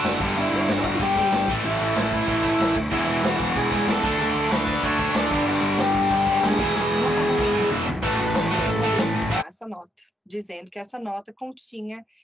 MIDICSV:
0, 0, Header, 1, 7, 480
1, 0, Start_track
1, 0, Tempo, 319489
1, 547, Time_signature, 4, 2, 24, 8
1, 14172, End_track
2, 0, Start_track
2, 0, Title_t, "Lead electric guitar"
2, 0, Program_c, 0, 29
2, 0, Note_on_c, 0, 66, 67
2, 0, Note_on_c, 0, 78, 91
2, 251, Note_off_c, 0, 66, 0
2, 257, Note_off_c, 0, 78, 0
2, 556, Note_on_c, 0, 64, 75
2, 573, Note_on_c, 0, 76, 94
2, 998, Note_off_c, 0, 64, 0
2, 1007, Note_off_c, 0, 76, 0
2, 1048, Note_on_c, 0, 66, 65
2, 1070, Note_on_c, 0, 78, 89
2, 1484, Note_off_c, 0, 66, 0
2, 1514, Note_on_c, 0, 67, 72
2, 1529, Note_off_c, 0, 78, 0
2, 1535, Note_on_c, 0, 79, 90
2, 2180, Note_off_c, 0, 67, 0
2, 2191, Note_off_c, 0, 79, 0
2, 2489, Note_on_c, 0, 64, 75
2, 2514, Note_on_c, 0, 76, 98
2, 2925, Note_off_c, 0, 64, 0
2, 2974, Note_on_c, 0, 64, 65
2, 2981, Note_off_c, 0, 76, 0
2, 2999, Note_on_c, 0, 76, 83
2, 4101, Note_off_c, 0, 64, 0
2, 4113, Note_off_c, 0, 76, 0
2, 4393, Note_on_c, 0, 64, 73
2, 4407, Note_on_c, 0, 76, 91
2, 4837, Note_off_c, 0, 64, 0
2, 4863, Note_on_c, 0, 66, 71
2, 4881, Note_on_c, 0, 78, 89
2, 4892, Note_off_c, 0, 76, 0
2, 5311, Note_off_c, 0, 66, 0
2, 5321, Note_off_c, 0, 78, 0
2, 5351, Note_on_c, 0, 68, 78
2, 5376, Note_on_c, 0, 80, 94
2, 5796, Note_off_c, 0, 68, 0
2, 5809, Note_off_c, 0, 80, 0
2, 5832, Note_on_c, 0, 69, 73
2, 5854, Note_on_c, 0, 81, 97
2, 6277, Note_off_c, 0, 69, 0
2, 6325, Note_off_c, 0, 81, 0
2, 6331, Note_on_c, 0, 69, 86
2, 6343, Note_on_c, 0, 81, 115
2, 6767, Note_off_c, 0, 69, 0
2, 6778, Note_on_c, 0, 71, 79
2, 6796, Note_on_c, 0, 83, 99
2, 6819, Note_off_c, 0, 81, 0
2, 7229, Note_off_c, 0, 71, 0
2, 7238, Note_off_c, 0, 83, 0
2, 7268, Note_on_c, 0, 73, 76
2, 7280, Note_on_c, 0, 85, 107
2, 7714, Note_off_c, 0, 73, 0
2, 7747, Note_on_c, 0, 74, 85
2, 7756, Note_off_c, 0, 85, 0
2, 7762, Note_on_c, 0, 86, 104
2, 8194, Note_off_c, 0, 74, 0
2, 8221, Note_on_c, 0, 66, 84
2, 8241, Note_on_c, 0, 78, 107
2, 8249, Note_off_c, 0, 86, 0
2, 8670, Note_off_c, 0, 66, 0
2, 8710, Note_on_c, 0, 67, 73
2, 8716, Note_off_c, 0, 78, 0
2, 8722, Note_on_c, 0, 79, 93
2, 9155, Note_off_c, 0, 67, 0
2, 9178, Note_off_c, 0, 79, 0
2, 9187, Note_on_c, 0, 67, 77
2, 9196, Note_on_c, 0, 79, 100
2, 9633, Note_off_c, 0, 67, 0
2, 9669, Note_on_c, 0, 68, 78
2, 9673, Note_off_c, 0, 79, 0
2, 9679, Note_on_c, 0, 80, 97
2, 10114, Note_off_c, 0, 68, 0
2, 10144, Note_off_c, 0, 80, 0
2, 10152, Note_on_c, 0, 68, 75
2, 10162, Note_on_c, 0, 80, 96
2, 11528, Note_off_c, 0, 68, 0
2, 11533, Note_off_c, 0, 80, 0
2, 12062, Note_on_c, 0, 71, 94
2, 12219, Note_off_c, 0, 71, 0
2, 12226, Note_on_c, 0, 66, 87
2, 12374, Note_on_c, 0, 71, 79
2, 12381, Note_off_c, 0, 66, 0
2, 12519, Note_off_c, 0, 71, 0
2, 12538, Note_on_c, 0, 71, 87
2, 12693, Note_on_c, 0, 66, 87
2, 12696, Note_off_c, 0, 71, 0
2, 12853, Note_off_c, 0, 66, 0
2, 12882, Note_on_c, 0, 71, 91
2, 13034, Note_off_c, 0, 71, 0
2, 13034, Note_on_c, 0, 69, 100
2, 13495, Note_off_c, 0, 69, 0
2, 14009, Note_on_c, 0, 79, 108
2, 14172, Note_off_c, 0, 79, 0
2, 14172, End_track
3, 0, Start_track
3, 0, Title_t, "Distorted electric guitar"
3, 0, Program_c, 1, 30
3, 0, Note_on_c, 1, 50, 88
3, 0, Note_on_c, 1, 57, 84
3, 0, Note_on_c, 1, 62, 101
3, 291, Note_off_c, 1, 50, 0
3, 304, Note_off_c, 1, 57, 0
3, 316, Note_off_c, 1, 62, 0
3, 14172, End_track
4, 0, Start_track
4, 0, Title_t, "Distorted electric guitar"
4, 0, Program_c, 2, 30
4, 5087, Note_on_c, 2, 52, 95
4, 5120, Note_on_c, 2, 47, 74
4, 5143, Note_on_c, 2, 40, 77
4, 5783, Note_off_c, 2, 40, 0
4, 5803, Note_off_c, 2, 52, 0
4, 5811, Note_off_c, 2, 47, 0
4, 6775, Note_on_c, 2, 50, 78
4, 6807, Note_on_c, 2, 57, 87
4, 6835, Note_on_c, 2, 62, 81
4, 7469, Note_off_c, 2, 62, 0
4, 7487, Note_off_c, 2, 50, 0
4, 7503, Note_off_c, 2, 57, 0
4, 8687, Note_on_c, 2, 43, 76
4, 8718, Note_on_c, 2, 50, 83
4, 8741, Note_on_c, 2, 55, 78
4, 9389, Note_off_c, 2, 55, 0
4, 9402, Note_off_c, 2, 43, 0
4, 9418, Note_off_c, 2, 50, 0
4, 10616, Note_on_c, 2, 40, 78
4, 10650, Note_on_c, 2, 47, 75
4, 10672, Note_on_c, 2, 52, 87
4, 11318, Note_off_c, 2, 52, 0
4, 11326, Note_off_c, 2, 40, 0
4, 11343, Note_off_c, 2, 47, 0
4, 13548, Note_on_c, 2, 57, 81
4, 13991, Note_off_c, 2, 57, 0
4, 14172, End_track
5, 0, Start_track
5, 0, Title_t, "Overdriven electric guitar"
5, 0, Program_c, 3, 29
5, 0, Note_on_c, 3, 50, 67
5, 0, Note_on_c, 3, 57, 72
5, 0, Note_on_c, 3, 62, 81
5, 292, Note_off_c, 3, 62, 0
5, 295, Note_off_c, 3, 50, 0
5, 295, Note_on_c, 3, 43, 91
5, 304, Note_off_c, 3, 57, 0
5, 313, Note_on_c, 3, 50, 91
5, 340, Note_on_c, 3, 55, 106
5, 1486, Note_off_c, 3, 43, 0
5, 1495, Note_off_c, 3, 50, 0
5, 1507, Note_on_c, 3, 43, 84
5, 1509, Note_off_c, 3, 55, 0
5, 1533, Note_on_c, 3, 50, 85
5, 1545, Note_on_c, 3, 55, 82
5, 1732, Note_off_c, 3, 55, 0
5, 1733, Note_off_c, 3, 43, 0
5, 1745, Note_off_c, 3, 50, 0
5, 1750, Note_on_c, 3, 55, 86
5, 1772, Note_on_c, 3, 50, 69
5, 1790, Note_on_c, 3, 43, 66
5, 2214, Note_off_c, 3, 55, 0
5, 2218, Note_off_c, 3, 50, 0
5, 2224, Note_on_c, 3, 45, 84
5, 2234, Note_off_c, 3, 43, 0
5, 2247, Note_on_c, 3, 52, 101
5, 2269, Note_on_c, 3, 57, 102
5, 3394, Note_off_c, 3, 45, 0
5, 3412, Note_on_c, 3, 45, 70
5, 3418, Note_off_c, 3, 52, 0
5, 3434, Note_off_c, 3, 57, 0
5, 3436, Note_on_c, 3, 52, 86
5, 3454, Note_on_c, 3, 57, 85
5, 3629, Note_off_c, 3, 57, 0
5, 3645, Note_off_c, 3, 45, 0
5, 3647, Note_on_c, 3, 57, 73
5, 3651, Note_off_c, 3, 52, 0
5, 3669, Note_on_c, 3, 52, 74
5, 3693, Note_on_c, 3, 45, 68
5, 4123, Note_off_c, 3, 57, 0
5, 4134, Note_off_c, 3, 52, 0
5, 4146, Note_off_c, 3, 45, 0
5, 4367, Note_on_c, 3, 40, 102
5, 4388, Note_on_c, 3, 47, 104
5, 4411, Note_on_c, 3, 52, 103
5, 5552, Note_off_c, 3, 52, 0
5, 5563, Note_off_c, 3, 40, 0
5, 5570, Note_on_c, 3, 52, 90
5, 5574, Note_off_c, 3, 47, 0
5, 5590, Note_on_c, 3, 47, 82
5, 5611, Note_on_c, 3, 40, 63
5, 5794, Note_off_c, 3, 40, 0
5, 5805, Note_off_c, 3, 52, 0
5, 5812, Note_on_c, 3, 40, 79
5, 5814, Note_off_c, 3, 47, 0
5, 5838, Note_on_c, 3, 47, 81
5, 5857, Note_on_c, 3, 52, 97
5, 6045, Note_off_c, 3, 40, 0
5, 6045, Note_off_c, 3, 47, 0
5, 6051, Note_on_c, 3, 50, 92
5, 6064, Note_off_c, 3, 52, 0
5, 6070, Note_on_c, 3, 57, 105
5, 6094, Note_on_c, 3, 62, 96
5, 7245, Note_off_c, 3, 50, 0
5, 7254, Note_off_c, 3, 57, 0
5, 7260, Note_on_c, 3, 50, 86
5, 7266, Note_off_c, 3, 62, 0
5, 7282, Note_on_c, 3, 57, 85
5, 7300, Note_on_c, 3, 62, 85
5, 7486, Note_off_c, 3, 62, 0
5, 7489, Note_off_c, 3, 50, 0
5, 7500, Note_off_c, 3, 57, 0
5, 7504, Note_on_c, 3, 62, 84
5, 7523, Note_on_c, 3, 57, 72
5, 7540, Note_on_c, 3, 50, 70
5, 7971, Note_off_c, 3, 62, 0
5, 7974, Note_on_c, 3, 43, 89
5, 7981, Note_off_c, 3, 57, 0
5, 7989, Note_off_c, 3, 50, 0
5, 8005, Note_on_c, 3, 50, 92
5, 8022, Note_on_c, 3, 55, 93
5, 9151, Note_off_c, 3, 43, 0
5, 9169, Note_on_c, 3, 43, 77
5, 9175, Note_off_c, 3, 50, 0
5, 9190, Note_off_c, 3, 55, 0
5, 9193, Note_on_c, 3, 50, 84
5, 9211, Note_on_c, 3, 55, 84
5, 9393, Note_off_c, 3, 55, 0
5, 9404, Note_off_c, 3, 43, 0
5, 9411, Note_on_c, 3, 55, 85
5, 9415, Note_off_c, 3, 50, 0
5, 9434, Note_on_c, 3, 50, 67
5, 9453, Note_on_c, 3, 43, 69
5, 9884, Note_off_c, 3, 55, 0
5, 9885, Note_off_c, 3, 43, 0
5, 9891, Note_on_c, 3, 40, 92
5, 9896, Note_off_c, 3, 50, 0
5, 9919, Note_on_c, 3, 47, 101
5, 9936, Note_on_c, 3, 52, 110
5, 11084, Note_off_c, 3, 40, 0
5, 11097, Note_off_c, 3, 47, 0
5, 11106, Note_off_c, 3, 52, 0
5, 11108, Note_on_c, 3, 40, 88
5, 11130, Note_on_c, 3, 47, 79
5, 11149, Note_on_c, 3, 52, 94
5, 11325, Note_off_c, 3, 52, 0
5, 11332, Note_off_c, 3, 40, 0
5, 11343, Note_off_c, 3, 47, 0
5, 11343, Note_on_c, 3, 52, 87
5, 11366, Note_on_c, 3, 47, 75
5, 11387, Note_on_c, 3, 40, 70
5, 11810, Note_off_c, 3, 52, 0
5, 11821, Note_off_c, 3, 47, 0
5, 11832, Note_off_c, 3, 40, 0
5, 12063, Note_on_c, 3, 45, 96
5, 12071, Note_on_c, 3, 52, 97
5, 12081, Note_on_c, 3, 57, 111
5, 12289, Note_off_c, 3, 45, 0
5, 12294, Note_off_c, 3, 52, 0
5, 12298, Note_off_c, 3, 57, 0
5, 12313, Note_on_c, 3, 45, 67
5, 12315, Note_on_c, 3, 52, 85
5, 12525, Note_off_c, 3, 45, 0
5, 12526, Note_off_c, 3, 52, 0
5, 12549, Note_on_c, 3, 45, 75
5, 12555, Note_on_c, 3, 52, 79
5, 12763, Note_off_c, 3, 45, 0
5, 12766, Note_off_c, 3, 52, 0
5, 12783, Note_on_c, 3, 45, 97
5, 12796, Note_on_c, 3, 52, 104
5, 12806, Note_on_c, 3, 57, 111
5, 13009, Note_off_c, 3, 45, 0
5, 13016, Note_off_c, 3, 52, 0
5, 13021, Note_off_c, 3, 57, 0
5, 13033, Note_on_c, 3, 52, 82
5, 13035, Note_on_c, 3, 45, 70
5, 13245, Note_off_c, 3, 52, 0
5, 13246, Note_off_c, 3, 45, 0
5, 13261, Note_on_c, 3, 45, 91
5, 13276, Note_on_c, 3, 52, 86
5, 13278, Note_on_c, 3, 57, 97
5, 13488, Note_off_c, 3, 45, 0
5, 13496, Note_off_c, 3, 52, 0
5, 13497, Note_off_c, 3, 57, 0
5, 13507, Note_on_c, 3, 45, 80
5, 13515, Note_on_c, 3, 52, 92
5, 13722, Note_off_c, 3, 45, 0
5, 13725, Note_off_c, 3, 52, 0
5, 13740, Note_on_c, 3, 45, 69
5, 13744, Note_on_c, 3, 52, 83
5, 13958, Note_off_c, 3, 45, 0
5, 13960, Note_off_c, 3, 52, 0
5, 13981, Note_on_c, 3, 45, 88
5, 13984, Note_on_c, 3, 52, 94
5, 13998, Note_on_c, 3, 57, 109
5, 14172, Note_off_c, 3, 45, 0
5, 14172, Note_off_c, 3, 52, 0
5, 14172, Note_off_c, 3, 57, 0
5, 14172, End_track
6, 0, Start_track
6, 0, Title_t, "Picked electric bass"
6, 0, Program_c, 4, 34
6, 67, Note_on_c, 4, 30, 84
6, 240, Note_off_c, 4, 30, 0
6, 299, Note_on_c, 4, 31, 90
6, 475, Note_off_c, 4, 31, 0
6, 533, Note_on_c, 4, 31, 89
6, 711, Note_off_c, 4, 31, 0
6, 782, Note_on_c, 4, 31, 88
6, 956, Note_off_c, 4, 31, 0
6, 1032, Note_on_c, 4, 31, 81
6, 1203, Note_off_c, 4, 31, 0
6, 1254, Note_on_c, 4, 31, 91
6, 1431, Note_off_c, 4, 31, 0
6, 1494, Note_on_c, 4, 31, 92
6, 1844, Note_off_c, 4, 31, 0
6, 1982, Note_on_c, 4, 31, 93
6, 2156, Note_off_c, 4, 31, 0
6, 2218, Note_on_c, 4, 33, 88
6, 2394, Note_off_c, 4, 33, 0
6, 2462, Note_on_c, 4, 33, 89
6, 2637, Note_off_c, 4, 33, 0
6, 2710, Note_on_c, 4, 33, 86
6, 2882, Note_off_c, 4, 33, 0
6, 2947, Note_on_c, 4, 33, 87
6, 3293, Note_off_c, 4, 33, 0
6, 3421, Note_on_c, 4, 33, 92
6, 3769, Note_off_c, 4, 33, 0
6, 3900, Note_on_c, 4, 33, 95
6, 4076, Note_off_c, 4, 33, 0
6, 4141, Note_on_c, 4, 38, 91
6, 4316, Note_off_c, 4, 38, 0
6, 4383, Note_on_c, 4, 28, 88
6, 4558, Note_off_c, 4, 28, 0
6, 4620, Note_on_c, 4, 28, 91
6, 4796, Note_off_c, 4, 28, 0
6, 4841, Note_on_c, 4, 28, 83
6, 5023, Note_off_c, 4, 28, 0
6, 5104, Note_on_c, 4, 28, 80
6, 5278, Note_off_c, 4, 28, 0
6, 5337, Note_on_c, 4, 28, 87
6, 5687, Note_off_c, 4, 28, 0
6, 5817, Note_on_c, 4, 28, 88
6, 5994, Note_off_c, 4, 28, 0
6, 6055, Note_on_c, 4, 38, 86
6, 6232, Note_off_c, 4, 38, 0
6, 6287, Note_on_c, 4, 38, 92
6, 6467, Note_off_c, 4, 38, 0
6, 6527, Note_on_c, 4, 38, 91
6, 6707, Note_off_c, 4, 38, 0
6, 6771, Note_on_c, 4, 38, 89
6, 7123, Note_off_c, 4, 38, 0
6, 7251, Note_on_c, 4, 38, 89
6, 7603, Note_off_c, 4, 38, 0
6, 7732, Note_on_c, 4, 38, 84
6, 7911, Note_off_c, 4, 38, 0
6, 7977, Note_on_c, 4, 31, 92
6, 8154, Note_off_c, 4, 31, 0
6, 8203, Note_on_c, 4, 31, 86
6, 8385, Note_off_c, 4, 31, 0
6, 8439, Note_on_c, 4, 31, 85
6, 8622, Note_off_c, 4, 31, 0
6, 8691, Note_on_c, 4, 31, 91
6, 8870, Note_off_c, 4, 31, 0
6, 8928, Note_on_c, 4, 31, 82
6, 9108, Note_off_c, 4, 31, 0
6, 9166, Note_on_c, 4, 31, 91
6, 9519, Note_off_c, 4, 31, 0
6, 9666, Note_on_c, 4, 31, 92
6, 9839, Note_off_c, 4, 31, 0
6, 9893, Note_on_c, 4, 28, 90
6, 10071, Note_off_c, 4, 28, 0
6, 10150, Note_on_c, 4, 28, 91
6, 10322, Note_off_c, 4, 28, 0
6, 10394, Note_on_c, 4, 28, 85
6, 10564, Note_off_c, 4, 28, 0
6, 10641, Note_on_c, 4, 28, 86
6, 10981, Note_off_c, 4, 28, 0
6, 11096, Note_on_c, 4, 28, 93
6, 11445, Note_off_c, 4, 28, 0
6, 11586, Note_on_c, 4, 28, 94
6, 11759, Note_off_c, 4, 28, 0
6, 11814, Note_on_c, 4, 35, 89
6, 11991, Note_off_c, 4, 35, 0
6, 12059, Note_on_c, 4, 33, 92
6, 12259, Note_off_c, 4, 33, 0
6, 12304, Note_on_c, 4, 33, 92
6, 12503, Note_off_c, 4, 33, 0
6, 12546, Note_on_c, 4, 33, 83
6, 12743, Note_off_c, 4, 33, 0
6, 12797, Note_on_c, 4, 33, 92
6, 12990, Note_off_c, 4, 33, 0
6, 13011, Note_on_c, 4, 33, 83
6, 13215, Note_off_c, 4, 33, 0
6, 13272, Note_on_c, 4, 33, 85
6, 13467, Note_off_c, 4, 33, 0
6, 13500, Note_on_c, 4, 33, 97
6, 13700, Note_off_c, 4, 33, 0
6, 13735, Note_on_c, 4, 45, 87
6, 13937, Note_off_c, 4, 45, 0
6, 13971, Note_on_c, 4, 33, 96
6, 14172, Note_off_c, 4, 33, 0
6, 14172, End_track
7, 0, Start_track
7, 0, Title_t, "Drums"
7, 63, Note_on_c, 9, 49, 90
7, 70, Note_on_c, 9, 38, 124
7, 213, Note_off_c, 9, 49, 0
7, 221, Note_off_c, 9, 38, 0
7, 302, Note_on_c, 9, 36, 104
7, 306, Note_on_c, 9, 49, 98
7, 452, Note_off_c, 9, 36, 0
7, 456, Note_off_c, 9, 49, 0
7, 548, Note_on_c, 9, 49, 82
7, 698, Note_off_c, 9, 49, 0
7, 782, Note_on_c, 9, 49, 62
7, 932, Note_off_c, 9, 49, 0
7, 1023, Note_on_c, 9, 49, 91
7, 1031, Note_on_c, 9, 38, 112
7, 1174, Note_off_c, 9, 49, 0
7, 1181, Note_off_c, 9, 38, 0
7, 1260, Note_on_c, 9, 49, 66
7, 1262, Note_on_c, 9, 36, 83
7, 1410, Note_off_c, 9, 49, 0
7, 1412, Note_off_c, 9, 36, 0
7, 1497, Note_on_c, 9, 49, 90
7, 1498, Note_on_c, 9, 36, 95
7, 1647, Note_off_c, 9, 49, 0
7, 1649, Note_off_c, 9, 36, 0
7, 1735, Note_on_c, 9, 49, 64
7, 1740, Note_on_c, 9, 36, 82
7, 1886, Note_off_c, 9, 49, 0
7, 1890, Note_off_c, 9, 36, 0
7, 1985, Note_on_c, 9, 49, 84
7, 1992, Note_on_c, 9, 38, 118
7, 2135, Note_off_c, 9, 49, 0
7, 2142, Note_off_c, 9, 38, 0
7, 2222, Note_on_c, 9, 49, 55
7, 2223, Note_on_c, 9, 36, 99
7, 2372, Note_off_c, 9, 49, 0
7, 2373, Note_off_c, 9, 36, 0
7, 2465, Note_on_c, 9, 49, 77
7, 2615, Note_off_c, 9, 49, 0
7, 2707, Note_on_c, 9, 49, 57
7, 2857, Note_off_c, 9, 49, 0
7, 2946, Note_on_c, 9, 49, 80
7, 2954, Note_on_c, 9, 38, 114
7, 3096, Note_off_c, 9, 49, 0
7, 3104, Note_off_c, 9, 38, 0
7, 3187, Note_on_c, 9, 36, 84
7, 3188, Note_on_c, 9, 49, 56
7, 3337, Note_off_c, 9, 36, 0
7, 3339, Note_off_c, 9, 49, 0
7, 3426, Note_on_c, 9, 36, 93
7, 3428, Note_on_c, 9, 49, 82
7, 3576, Note_off_c, 9, 36, 0
7, 3579, Note_off_c, 9, 49, 0
7, 3665, Note_on_c, 9, 36, 91
7, 3665, Note_on_c, 9, 49, 63
7, 3815, Note_off_c, 9, 36, 0
7, 3815, Note_off_c, 9, 49, 0
7, 3910, Note_on_c, 9, 49, 87
7, 3918, Note_on_c, 9, 38, 112
7, 4061, Note_off_c, 9, 49, 0
7, 4068, Note_off_c, 9, 38, 0
7, 4146, Note_on_c, 9, 36, 89
7, 4148, Note_on_c, 9, 49, 62
7, 4297, Note_off_c, 9, 36, 0
7, 4299, Note_off_c, 9, 49, 0
7, 4386, Note_on_c, 9, 36, 97
7, 4390, Note_on_c, 9, 49, 82
7, 4536, Note_off_c, 9, 36, 0
7, 4541, Note_off_c, 9, 49, 0
7, 4624, Note_on_c, 9, 49, 62
7, 4775, Note_off_c, 9, 49, 0
7, 4871, Note_on_c, 9, 49, 91
7, 4878, Note_on_c, 9, 38, 110
7, 5021, Note_off_c, 9, 49, 0
7, 5029, Note_off_c, 9, 38, 0
7, 5101, Note_on_c, 9, 49, 63
7, 5104, Note_on_c, 9, 36, 89
7, 5252, Note_off_c, 9, 49, 0
7, 5254, Note_off_c, 9, 36, 0
7, 5344, Note_on_c, 9, 49, 89
7, 5346, Note_on_c, 9, 36, 92
7, 5494, Note_off_c, 9, 49, 0
7, 5496, Note_off_c, 9, 36, 0
7, 5586, Note_on_c, 9, 36, 84
7, 5592, Note_on_c, 9, 49, 65
7, 5736, Note_off_c, 9, 36, 0
7, 5742, Note_off_c, 9, 49, 0
7, 5829, Note_on_c, 9, 49, 93
7, 5836, Note_on_c, 9, 38, 125
7, 5979, Note_off_c, 9, 49, 0
7, 5986, Note_off_c, 9, 38, 0
7, 6062, Note_on_c, 9, 36, 105
7, 6065, Note_on_c, 9, 49, 101
7, 6213, Note_off_c, 9, 36, 0
7, 6215, Note_off_c, 9, 49, 0
7, 6305, Note_on_c, 9, 49, 75
7, 6456, Note_off_c, 9, 49, 0
7, 6545, Note_on_c, 9, 49, 60
7, 6695, Note_off_c, 9, 49, 0
7, 6785, Note_on_c, 9, 49, 80
7, 6793, Note_on_c, 9, 38, 110
7, 6935, Note_off_c, 9, 49, 0
7, 6943, Note_off_c, 9, 38, 0
7, 7020, Note_on_c, 9, 36, 84
7, 7026, Note_on_c, 9, 49, 54
7, 7170, Note_off_c, 9, 36, 0
7, 7176, Note_off_c, 9, 49, 0
7, 7261, Note_on_c, 9, 36, 93
7, 7262, Note_on_c, 9, 49, 77
7, 7411, Note_off_c, 9, 36, 0
7, 7413, Note_off_c, 9, 49, 0
7, 7498, Note_on_c, 9, 36, 85
7, 7501, Note_on_c, 9, 49, 57
7, 7649, Note_off_c, 9, 36, 0
7, 7652, Note_off_c, 9, 49, 0
7, 7730, Note_on_c, 9, 49, 81
7, 7737, Note_on_c, 9, 38, 121
7, 7880, Note_off_c, 9, 49, 0
7, 7887, Note_off_c, 9, 38, 0
7, 7971, Note_on_c, 9, 49, 58
7, 7974, Note_on_c, 9, 36, 109
7, 8122, Note_off_c, 9, 49, 0
7, 8124, Note_off_c, 9, 36, 0
7, 8199, Note_on_c, 9, 49, 78
7, 8349, Note_off_c, 9, 49, 0
7, 8445, Note_on_c, 9, 49, 62
7, 8595, Note_off_c, 9, 49, 0
7, 8685, Note_on_c, 9, 49, 84
7, 8693, Note_on_c, 9, 38, 114
7, 8835, Note_off_c, 9, 49, 0
7, 8843, Note_off_c, 9, 38, 0
7, 8929, Note_on_c, 9, 49, 62
7, 8934, Note_on_c, 9, 36, 92
7, 9079, Note_off_c, 9, 49, 0
7, 9085, Note_off_c, 9, 36, 0
7, 9169, Note_on_c, 9, 49, 85
7, 9174, Note_on_c, 9, 36, 99
7, 9319, Note_off_c, 9, 49, 0
7, 9324, Note_off_c, 9, 36, 0
7, 9415, Note_on_c, 9, 36, 87
7, 9418, Note_on_c, 9, 49, 66
7, 9566, Note_off_c, 9, 36, 0
7, 9569, Note_off_c, 9, 49, 0
7, 9658, Note_on_c, 9, 49, 88
7, 9666, Note_on_c, 9, 38, 124
7, 9808, Note_off_c, 9, 49, 0
7, 9816, Note_off_c, 9, 38, 0
7, 9898, Note_on_c, 9, 49, 62
7, 9899, Note_on_c, 9, 36, 104
7, 10048, Note_off_c, 9, 49, 0
7, 10049, Note_off_c, 9, 36, 0
7, 10148, Note_on_c, 9, 38, 66
7, 10298, Note_off_c, 9, 38, 0
7, 10612, Note_on_c, 9, 48, 74
7, 10762, Note_off_c, 9, 48, 0
7, 11092, Note_on_c, 9, 47, 88
7, 11096, Note_on_c, 9, 36, 118
7, 11242, Note_off_c, 9, 47, 0
7, 11246, Note_off_c, 9, 36, 0
7, 11332, Note_on_c, 9, 45, 85
7, 11482, Note_off_c, 9, 45, 0
7, 11572, Note_on_c, 9, 43, 108
7, 11722, Note_off_c, 9, 43, 0
7, 11814, Note_on_c, 9, 43, 89
7, 11964, Note_off_c, 9, 43, 0
7, 12057, Note_on_c, 9, 57, 110
7, 12059, Note_on_c, 9, 36, 107
7, 12207, Note_off_c, 9, 57, 0
7, 12209, Note_off_c, 9, 36, 0
7, 12540, Note_on_c, 9, 46, 68
7, 12548, Note_on_c, 9, 38, 114
7, 12690, Note_off_c, 9, 46, 0
7, 12698, Note_off_c, 9, 38, 0
7, 12899, Note_on_c, 9, 36, 85
7, 13017, Note_off_c, 9, 36, 0
7, 13017, Note_on_c, 9, 36, 102
7, 13017, Note_on_c, 9, 46, 68
7, 13167, Note_off_c, 9, 36, 0
7, 13167, Note_off_c, 9, 46, 0
7, 13495, Note_on_c, 9, 46, 73
7, 13502, Note_on_c, 9, 38, 117
7, 13645, Note_off_c, 9, 46, 0
7, 13652, Note_off_c, 9, 38, 0
7, 13853, Note_on_c, 9, 36, 86
7, 13971, Note_on_c, 9, 46, 63
7, 13973, Note_off_c, 9, 36, 0
7, 13973, Note_on_c, 9, 36, 96
7, 14121, Note_off_c, 9, 46, 0
7, 14123, Note_off_c, 9, 36, 0
7, 14172, End_track
0, 0, End_of_file